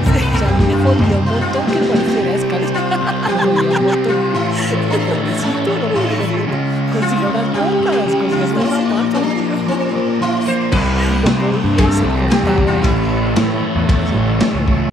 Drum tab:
CC |----------------|----------------|----------------|----------------|
RD |----------------|----------------|----------------|----------------|
SD |----o-------oooo|----------------|----------------|----------------|
T2 |--o----o--------|----------------|----------------|----------------|
FT |oo-o-o-o--------|----------------|----------------|----------------|
BD |o---o-----------|----------------|----------------|----------------|

CC |----------------|x---------------|----------------|
RD |----------------|----b---b---b---|b---b---b---b---|
SD |----------------|----o----o--o---|----o-------o---|
T2 |----------------|----------------|----------------|
FT |----------------|----------------|----------------|
BD |----------------|o-------o-----o-|o-------o-----o-|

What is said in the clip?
Sí. O sea, a mí me jodía un montón que el man estuviera descalzo. Me jodía un montón. Yo, pobrecito, no puedo, no. Pobrecito. Consiga unas botas, consiga unos mucho zapatos. frío. Y no podía y se cortaba y joder, pobre señor, ole.